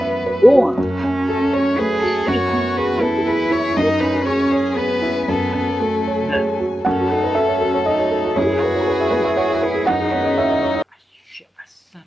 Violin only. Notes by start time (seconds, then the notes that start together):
Already playing: B4
1.28 A4
1.54 C#5
1.79 B4
2.02 A4
2.26 C#5
2.77 B4
3.02 A4
3.26 B4
3.52 C#5
3.77 D#5
4.00 B4
4.25 C#5
4.51 G#4
4.77 B4
5.28 A4
6.84 A4
8.38 G#4
9.87 D#4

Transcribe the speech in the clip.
כוח להמשיך גילוי אור אינסוף ברוך הוא בברכה זו. אומר, אומר, הקדוש ברוך הוא שעשה